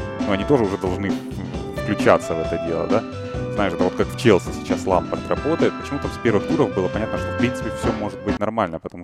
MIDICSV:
0, 0, Header, 1, 7, 480
1, 0, Start_track
1, 0, Tempo, 449775
1, 1645, Time_signature, 4, 2, 24, 8
1, 8932, End_track
2, 0, Start_track
2, 0, Title_t, "String section"
2, 0, Program_c, 0, 48
2, 1637, Note_on_c, 0, 74, 76
2, 1638, Note_on_c, 0, 86, 85
2, 2815, Note_off_c, 0, 74, 0
2, 2816, Note_off_c, 0, 86, 0
2, 2847, Note_on_c, 0, 88, 82
2, 2848, Note_on_c, 0, 76, 70
2, 3550, Note_off_c, 0, 88, 0
2, 3551, Note_off_c, 0, 76, 0
2, 3559, Note_on_c, 0, 86, 91
2, 3560, Note_on_c, 0, 74, 80
2, 5207, Note_off_c, 0, 74, 0
2, 5207, Note_off_c, 0, 86, 0
2, 5248, Note_on_c, 0, 76, 83
2, 5248, Note_on_c, 0, 88, 93
2, 6421, Note_off_c, 0, 88, 0
2, 6422, Note_off_c, 0, 76, 0
2, 6449, Note_on_c, 0, 74, 81
2, 6452, Note_on_c, 0, 86, 94
2, 7388, Note_off_c, 0, 74, 0
2, 7389, Note_off_c, 0, 86, 0
2, 7401, Note_on_c, 0, 84, 82
2, 7402, Note_on_c, 0, 72, 80
2, 8339, Note_off_c, 0, 84, 0
2, 8344, Note_off_c, 0, 72, 0
2, 8352, Note_on_c, 0, 84, 95
2, 8356, Note_on_c, 0, 72, 98
2, 8521, Note_off_c, 0, 84, 0
2, 8523, Note_off_c, 0, 72, 0
2, 8843, Note_on_c, 0, 72, 107
2, 8844, Note_on_c, 0, 84, 95
2, 8932, Note_off_c, 0, 72, 0
2, 8932, Note_off_c, 0, 84, 0
2, 8932, End_track
3, 0, Start_track
3, 0, Title_t, "Alto saxophone"
3, 0, Program_c, 1, 65
3, 0, Note_on_c, 1, 72, 89
3, 207, Note_on_c, 1, 76, 83
3, 223, Note_off_c, 1, 72, 0
3, 686, Note_off_c, 1, 76, 0
3, 1893, Note_on_c, 1, 74, 105
3, 2383, Note_on_c, 1, 76, 105
3, 2399, Note_off_c, 1, 74, 0
3, 2855, Note_on_c, 1, 74, 94
3, 2871, Note_off_c, 1, 76, 0
3, 3342, Note_on_c, 1, 71, 91
3, 3358, Note_off_c, 1, 74, 0
3, 4771, Note_off_c, 1, 71, 0
3, 5728, Note_on_c, 1, 67, 92
3, 6172, Note_off_c, 1, 67, 0
3, 6217, Note_on_c, 1, 67, 94
3, 6693, Note_on_c, 1, 71, 99
3, 6709, Note_off_c, 1, 67, 0
3, 7172, Note_on_c, 1, 72, 108
3, 7188, Note_off_c, 1, 71, 0
3, 8454, Note_on_c, 1, 74, 86
3, 8470, Note_off_c, 1, 72, 0
3, 8554, Note_on_c, 1, 72, 78
3, 8570, Note_off_c, 1, 74, 0
3, 8646, Note_on_c, 1, 71, 81
3, 8662, Note_off_c, 1, 72, 0
3, 8744, Note_on_c, 1, 72, 82
3, 8760, Note_off_c, 1, 71, 0
3, 8844, Note_off_c, 1, 72, 0
3, 8932, End_track
4, 0, Start_track
4, 0, Title_t, "Reed electric piano"
4, 0, Program_c, 2, 4
4, 0, Note_on_c, 2, 57, 68
4, 0, Note_on_c, 2, 60, 63
4, 0, Note_on_c, 2, 64, 61
4, 0, Note_on_c, 2, 67, 72
4, 298, Note_off_c, 2, 60, 0
4, 300, Note_off_c, 2, 57, 0
4, 302, Note_off_c, 2, 64, 0
4, 334, Note_off_c, 2, 67, 0
4, 915, Note_on_c, 2, 57, 81
4, 923, Note_on_c, 2, 60, 81
4, 924, Note_on_c, 2, 64, 79
4, 935, Note_on_c, 2, 66, 72
4, 988, Note_off_c, 2, 66, 0
4, 993, Note_on_c, 2, 67, 89
4, 1356, Note_off_c, 2, 57, 0
4, 1361, Note_off_c, 2, 60, 0
4, 1361, Note_off_c, 2, 64, 0
4, 1395, Note_off_c, 2, 67, 0
4, 1636, Note_on_c, 2, 57, 83
4, 1644, Note_on_c, 2, 60, 72
4, 1650, Note_on_c, 2, 62, 75
4, 1655, Note_on_c, 2, 67, 87
4, 2222, Note_off_c, 2, 57, 0
4, 2226, Note_off_c, 2, 60, 0
4, 2229, Note_off_c, 2, 62, 0
4, 2231, Note_off_c, 2, 67, 0
4, 2838, Note_on_c, 2, 57, 69
4, 2848, Note_on_c, 2, 60, 62
4, 2850, Note_on_c, 2, 62, 66
4, 2857, Note_on_c, 2, 66, 62
4, 2908, Note_off_c, 2, 66, 0
4, 2916, Note_on_c, 2, 67, 78
4, 3277, Note_off_c, 2, 57, 0
4, 3282, Note_off_c, 2, 60, 0
4, 3283, Note_off_c, 2, 62, 0
4, 3316, Note_off_c, 2, 67, 0
4, 3559, Note_on_c, 2, 57, 67
4, 3563, Note_on_c, 2, 59, 62
4, 3565, Note_on_c, 2, 62, 66
4, 3573, Note_on_c, 2, 66, 73
4, 4143, Note_off_c, 2, 57, 0
4, 4145, Note_off_c, 2, 59, 0
4, 4146, Note_off_c, 2, 62, 0
4, 4150, Note_off_c, 2, 66, 0
4, 4753, Note_on_c, 2, 57, 88
4, 4758, Note_on_c, 2, 59, 78
4, 4763, Note_on_c, 2, 60, 65
4, 4771, Note_on_c, 2, 66, 95
4, 4820, Note_off_c, 2, 60, 0
4, 4821, Note_on_c, 2, 62, 79
4, 5194, Note_off_c, 2, 57, 0
4, 5197, Note_off_c, 2, 59, 0
4, 5204, Note_off_c, 2, 66, 0
4, 5229, Note_off_c, 2, 62, 0
4, 5234, Note_on_c, 2, 55, 92
4, 5235, Note_on_c, 2, 59, 84
4, 5246, Note_on_c, 2, 62, 80
4, 5250, Note_on_c, 2, 64, 95
4, 6006, Note_off_c, 2, 55, 0
4, 6007, Note_off_c, 2, 59, 0
4, 6012, Note_off_c, 2, 62, 0
4, 6014, Note_off_c, 2, 64, 0
4, 6679, Note_on_c, 2, 55, 71
4, 6681, Note_on_c, 2, 59, 69
4, 6692, Note_on_c, 2, 62, 67
4, 6692, Note_on_c, 2, 64, 79
4, 7118, Note_off_c, 2, 55, 0
4, 7119, Note_off_c, 2, 59, 0
4, 7125, Note_off_c, 2, 62, 0
4, 7125, Note_off_c, 2, 64, 0
4, 7395, Note_on_c, 2, 57, 73
4, 7404, Note_on_c, 2, 60, 65
4, 7408, Note_on_c, 2, 62, 60
4, 7411, Note_on_c, 2, 66, 77
4, 7982, Note_off_c, 2, 57, 0
4, 7987, Note_off_c, 2, 60, 0
4, 7989, Note_off_c, 2, 62, 0
4, 7990, Note_off_c, 2, 66, 0
4, 8357, Note_on_c, 2, 57, 110
4, 8362, Note_on_c, 2, 60, 108
4, 8368, Note_on_c, 2, 62, 107
4, 8377, Note_on_c, 2, 66, 105
4, 8524, Note_off_c, 2, 57, 0
4, 8527, Note_off_c, 2, 60, 0
4, 8530, Note_off_c, 2, 62, 0
4, 8535, Note_off_c, 2, 66, 0
4, 8837, Note_on_c, 2, 57, 103
4, 8843, Note_on_c, 2, 60, 93
4, 8852, Note_on_c, 2, 62, 97
4, 8853, Note_on_c, 2, 66, 101
4, 8932, Note_off_c, 2, 57, 0
4, 8932, Note_off_c, 2, 60, 0
4, 8932, Note_off_c, 2, 62, 0
4, 8932, Note_off_c, 2, 66, 0
4, 8932, End_track
5, 0, Start_track
5, 0, Title_t, "Horn section"
5, 0, Program_c, 3, 61
5, 0, Note_on_c, 3, 52, 83
5, 0, Note_on_c, 3, 60, 80
5, 0, Note_on_c, 3, 69, 89
5, 1366, Note_off_c, 3, 52, 0
5, 1367, Note_off_c, 3, 60, 0
5, 1367, Note_off_c, 3, 69, 0
5, 1644, Note_on_c, 3, 50, 82
5, 1644, Note_on_c, 3, 60, 81
5, 1646, Note_on_c, 3, 67, 93
5, 3289, Note_off_c, 3, 50, 0
5, 3289, Note_off_c, 3, 60, 0
5, 3290, Note_off_c, 3, 67, 0
5, 3567, Note_on_c, 3, 59, 81
5, 3569, Note_on_c, 3, 50, 80
5, 3569, Note_on_c, 3, 66, 83
5, 4976, Note_off_c, 3, 59, 0
5, 4977, Note_off_c, 3, 50, 0
5, 4977, Note_off_c, 3, 66, 0
5, 5239, Note_on_c, 3, 47, 82
5, 5242, Note_on_c, 3, 55, 73
5, 5243, Note_on_c, 3, 64, 84
5, 7123, Note_off_c, 3, 47, 0
5, 7125, Note_off_c, 3, 55, 0
5, 7125, Note_off_c, 3, 64, 0
5, 7397, Note_on_c, 3, 69, 86
5, 7399, Note_on_c, 3, 54, 83
5, 7401, Note_on_c, 3, 62, 78
5, 8334, Note_off_c, 3, 69, 0
5, 8339, Note_off_c, 3, 62, 0
5, 8340, Note_off_c, 3, 54, 0
5, 8347, Note_on_c, 3, 69, 97
5, 8352, Note_on_c, 3, 62, 106
5, 8353, Note_on_c, 3, 54, 96
5, 8475, Note_off_c, 3, 69, 0
5, 8479, Note_off_c, 3, 54, 0
5, 8479, Note_off_c, 3, 62, 0
5, 8832, Note_on_c, 3, 62, 99
5, 8835, Note_on_c, 3, 54, 104
5, 8839, Note_on_c, 3, 69, 97
5, 8932, Note_off_c, 3, 54, 0
5, 8932, Note_off_c, 3, 62, 0
5, 8932, Note_off_c, 3, 69, 0
5, 8932, End_track
6, 0, Start_track
6, 0, Title_t, "Picked electric bass"
6, 0, Program_c, 4, 34
6, 0, Note_on_c, 4, 43, 85
6, 177, Note_off_c, 4, 43, 0
6, 200, Note_on_c, 4, 40, 80
6, 518, Note_off_c, 4, 40, 0
6, 559, Note_on_c, 4, 40, 86
6, 772, Note_off_c, 4, 40, 0
6, 924, Note_on_c, 4, 42, 88
6, 1030, Note_off_c, 4, 42, 0
6, 1038, Note_on_c, 4, 43, 74
6, 1146, Note_off_c, 4, 43, 0
6, 1158, Note_on_c, 4, 48, 86
6, 1266, Note_off_c, 4, 48, 0
6, 1397, Note_on_c, 4, 35, 85
6, 1506, Note_off_c, 4, 35, 0
6, 1516, Note_on_c, 4, 36, 76
6, 1625, Note_off_c, 4, 36, 0
6, 1639, Note_on_c, 4, 38, 93
6, 1851, Note_off_c, 4, 38, 0
6, 1883, Note_on_c, 4, 36, 90
6, 2199, Note_off_c, 4, 36, 0
6, 2352, Note_on_c, 4, 33, 84
6, 2462, Note_off_c, 4, 33, 0
6, 2480, Note_on_c, 4, 33, 72
6, 2691, Note_off_c, 4, 33, 0
6, 2839, Note_on_c, 4, 36, 82
6, 2946, Note_off_c, 4, 36, 0
6, 2957, Note_on_c, 4, 38, 70
6, 3065, Note_off_c, 4, 38, 0
6, 3080, Note_on_c, 4, 43, 90
6, 3187, Note_off_c, 4, 43, 0
6, 3328, Note_on_c, 4, 31, 90
6, 3431, Note_off_c, 4, 31, 0
6, 3450, Note_on_c, 4, 33, 76
6, 3552, Note_off_c, 4, 33, 0
6, 3566, Note_on_c, 4, 35, 99
6, 3775, Note_off_c, 4, 35, 0
6, 3804, Note_on_c, 4, 38, 84
6, 4118, Note_off_c, 4, 38, 0
6, 4284, Note_on_c, 4, 35, 90
6, 4389, Note_off_c, 4, 35, 0
6, 4403, Note_on_c, 4, 35, 80
6, 4718, Note_off_c, 4, 35, 0
6, 4765, Note_on_c, 4, 38, 95
6, 4974, Note_off_c, 4, 38, 0
6, 4993, Note_on_c, 4, 42, 94
6, 5102, Note_off_c, 4, 42, 0
6, 5242, Note_on_c, 4, 40, 95
6, 5347, Note_off_c, 4, 40, 0
6, 5364, Note_on_c, 4, 38, 76
6, 5468, Note_off_c, 4, 38, 0
6, 5482, Note_on_c, 4, 40, 89
6, 5693, Note_off_c, 4, 40, 0
6, 5719, Note_on_c, 4, 43, 96
6, 6036, Note_off_c, 4, 43, 0
6, 6200, Note_on_c, 4, 40, 84
6, 6306, Note_off_c, 4, 40, 0
6, 6313, Note_on_c, 4, 40, 76
6, 6528, Note_off_c, 4, 40, 0
6, 6673, Note_on_c, 4, 35, 100
6, 6782, Note_off_c, 4, 35, 0
6, 6791, Note_on_c, 4, 38, 77
6, 6902, Note_off_c, 4, 38, 0
6, 6922, Note_on_c, 4, 43, 93
6, 7027, Note_off_c, 4, 43, 0
6, 7160, Note_on_c, 4, 35, 89
6, 7266, Note_off_c, 4, 35, 0
6, 7277, Note_on_c, 4, 36, 84
6, 7385, Note_off_c, 4, 36, 0
6, 7400, Note_on_c, 4, 38, 107
6, 7612, Note_off_c, 4, 38, 0
6, 7646, Note_on_c, 4, 42, 100
6, 7961, Note_off_c, 4, 42, 0
6, 8124, Note_on_c, 4, 38, 86
6, 8229, Note_off_c, 4, 38, 0
6, 8236, Note_on_c, 4, 38, 92
6, 8345, Note_off_c, 4, 38, 0
6, 8362, Note_on_c, 4, 38, 102
6, 8527, Note_off_c, 4, 38, 0
6, 8841, Note_on_c, 4, 38, 103
6, 8932, Note_off_c, 4, 38, 0
6, 8932, End_track
7, 0, Start_track
7, 0, Title_t, "Drums"
7, 204, Note_on_c, 9, 42, 75
7, 213, Note_on_c, 9, 38, 97
7, 311, Note_off_c, 9, 42, 0
7, 320, Note_off_c, 9, 38, 0
7, 444, Note_on_c, 9, 36, 85
7, 454, Note_on_c, 9, 42, 64
7, 551, Note_off_c, 9, 36, 0
7, 561, Note_off_c, 9, 42, 0
7, 680, Note_on_c, 9, 42, 85
7, 787, Note_off_c, 9, 42, 0
7, 917, Note_on_c, 9, 42, 51
7, 922, Note_on_c, 9, 36, 89
7, 1024, Note_off_c, 9, 42, 0
7, 1029, Note_off_c, 9, 36, 0
7, 1166, Note_on_c, 9, 42, 86
7, 1168, Note_on_c, 9, 38, 99
7, 1272, Note_off_c, 9, 42, 0
7, 1274, Note_off_c, 9, 38, 0
7, 1398, Note_on_c, 9, 36, 79
7, 1406, Note_on_c, 9, 42, 73
7, 1505, Note_off_c, 9, 36, 0
7, 1513, Note_off_c, 9, 42, 0
7, 1530, Note_on_c, 9, 38, 30
7, 1637, Note_off_c, 9, 38, 0
7, 1641, Note_on_c, 9, 36, 98
7, 1642, Note_on_c, 9, 42, 80
7, 1747, Note_off_c, 9, 36, 0
7, 1749, Note_off_c, 9, 42, 0
7, 1884, Note_on_c, 9, 36, 93
7, 1886, Note_on_c, 9, 42, 79
7, 1991, Note_off_c, 9, 36, 0
7, 1992, Note_off_c, 9, 42, 0
7, 2119, Note_on_c, 9, 42, 77
7, 2129, Note_on_c, 9, 38, 106
7, 2226, Note_off_c, 9, 42, 0
7, 2235, Note_off_c, 9, 38, 0
7, 2372, Note_on_c, 9, 42, 67
7, 2478, Note_off_c, 9, 42, 0
7, 2605, Note_on_c, 9, 42, 88
7, 2607, Note_on_c, 9, 36, 90
7, 2712, Note_off_c, 9, 42, 0
7, 2714, Note_off_c, 9, 36, 0
7, 2844, Note_on_c, 9, 42, 56
7, 2950, Note_off_c, 9, 42, 0
7, 3090, Note_on_c, 9, 42, 85
7, 3093, Note_on_c, 9, 38, 104
7, 3197, Note_off_c, 9, 42, 0
7, 3199, Note_off_c, 9, 38, 0
7, 3330, Note_on_c, 9, 42, 72
7, 3436, Note_off_c, 9, 42, 0
7, 3451, Note_on_c, 9, 38, 32
7, 3558, Note_off_c, 9, 38, 0
7, 3564, Note_on_c, 9, 36, 97
7, 3568, Note_on_c, 9, 42, 82
7, 3671, Note_off_c, 9, 36, 0
7, 3674, Note_off_c, 9, 42, 0
7, 3805, Note_on_c, 9, 36, 92
7, 3809, Note_on_c, 9, 42, 81
7, 3912, Note_off_c, 9, 36, 0
7, 3915, Note_off_c, 9, 42, 0
7, 4043, Note_on_c, 9, 42, 75
7, 4052, Note_on_c, 9, 38, 100
7, 4150, Note_off_c, 9, 42, 0
7, 4159, Note_off_c, 9, 38, 0
7, 4285, Note_on_c, 9, 36, 89
7, 4288, Note_on_c, 9, 38, 30
7, 4296, Note_on_c, 9, 42, 67
7, 4392, Note_off_c, 9, 36, 0
7, 4394, Note_off_c, 9, 38, 0
7, 4403, Note_off_c, 9, 42, 0
7, 4527, Note_on_c, 9, 42, 87
7, 4634, Note_off_c, 9, 42, 0
7, 4766, Note_on_c, 9, 36, 91
7, 4767, Note_on_c, 9, 42, 53
7, 4872, Note_off_c, 9, 36, 0
7, 4874, Note_off_c, 9, 42, 0
7, 5013, Note_on_c, 9, 42, 92
7, 5015, Note_on_c, 9, 38, 111
7, 5119, Note_off_c, 9, 42, 0
7, 5122, Note_off_c, 9, 38, 0
7, 5243, Note_on_c, 9, 36, 98
7, 5247, Note_on_c, 9, 42, 68
7, 5350, Note_off_c, 9, 36, 0
7, 5354, Note_off_c, 9, 42, 0
7, 5374, Note_on_c, 9, 38, 31
7, 5481, Note_off_c, 9, 38, 0
7, 5487, Note_on_c, 9, 42, 76
7, 5594, Note_off_c, 9, 42, 0
7, 5724, Note_on_c, 9, 36, 90
7, 5729, Note_on_c, 9, 42, 82
7, 5830, Note_off_c, 9, 36, 0
7, 5836, Note_off_c, 9, 42, 0
7, 5960, Note_on_c, 9, 42, 77
7, 5969, Note_on_c, 9, 38, 97
7, 6067, Note_off_c, 9, 42, 0
7, 6076, Note_off_c, 9, 38, 0
7, 6210, Note_on_c, 9, 42, 71
7, 6317, Note_off_c, 9, 42, 0
7, 6445, Note_on_c, 9, 36, 90
7, 6446, Note_on_c, 9, 42, 92
7, 6552, Note_off_c, 9, 36, 0
7, 6553, Note_off_c, 9, 42, 0
7, 6691, Note_on_c, 9, 42, 57
7, 6798, Note_off_c, 9, 42, 0
7, 6812, Note_on_c, 9, 38, 36
7, 6919, Note_off_c, 9, 38, 0
7, 6931, Note_on_c, 9, 42, 90
7, 6933, Note_on_c, 9, 38, 108
7, 7037, Note_off_c, 9, 42, 0
7, 7040, Note_off_c, 9, 38, 0
7, 7176, Note_on_c, 9, 46, 50
7, 7282, Note_off_c, 9, 46, 0
7, 7296, Note_on_c, 9, 38, 33
7, 7402, Note_on_c, 9, 36, 99
7, 7403, Note_off_c, 9, 38, 0
7, 7404, Note_on_c, 9, 42, 79
7, 7509, Note_off_c, 9, 36, 0
7, 7511, Note_off_c, 9, 42, 0
7, 7645, Note_on_c, 9, 36, 92
7, 7652, Note_on_c, 9, 42, 84
7, 7751, Note_off_c, 9, 36, 0
7, 7758, Note_off_c, 9, 42, 0
7, 7881, Note_on_c, 9, 42, 83
7, 7890, Note_on_c, 9, 38, 104
7, 7988, Note_off_c, 9, 42, 0
7, 7997, Note_off_c, 9, 38, 0
7, 8124, Note_on_c, 9, 36, 87
7, 8134, Note_on_c, 9, 42, 71
7, 8230, Note_off_c, 9, 36, 0
7, 8240, Note_off_c, 9, 42, 0
7, 8361, Note_on_c, 9, 36, 113
7, 8365, Note_on_c, 9, 49, 86
7, 8371, Note_on_c, 9, 38, 104
7, 8467, Note_off_c, 9, 36, 0
7, 8471, Note_off_c, 9, 49, 0
7, 8478, Note_off_c, 9, 38, 0
7, 8841, Note_on_c, 9, 36, 106
7, 8845, Note_on_c, 9, 49, 77
7, 8851, Note_on_c, 9, 38, 107
7, 8932, Note_off_c, 9, 36, 0
7, 8932, Note_off_c, 9, 38, 0
7, 8932, Note_off_c, 9, 49, 0
7, 8932, End_track
0, 0, End_of_file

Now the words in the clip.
ну, они тоже уже должны включаться в это дело, да. Знаешь, это вот как в Челси сейчас Лампард работает. Почему там с первых туров было понятно, что в принципе все может быть нормально, потому